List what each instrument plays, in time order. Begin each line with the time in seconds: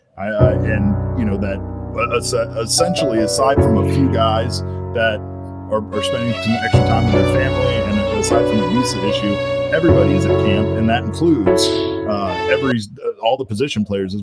0.39 grand piano B1 F#2 D4 F#4 B4 C#5
2.78 grand piano D5 F#5
2.98 grand piano C#5 E5
3.17 grand piano B4 D5
3.38 grand piano A4 C#5
3.56 grand piano F#2 C#3 E4 F#4 A4 C#5
5.95 violin section C#5
6.34 violin section E5
6.53 violin section F#5
6.73 grand piano B1 F#2 D4 F#4 B4 C#5
7.12 grand piano D4 F#4 B4 C#5, violin section D5
7.31 violin section C#5
7.90 violin section C#5
8.10 violin section A4
8.30 grand piano D4 F#4 B4 C#5, violin section B4
9.10 violin section C#5
9.69 violin section C#5
9.88 grand piano F#2 C#3 E4 F#4 A4 C#5
10.28 grand piano E4 F#4 A4 C#5
11.46 grand piano E4 F#4 A4 C#5
12.28 violin section A4
12.67 violin section C#5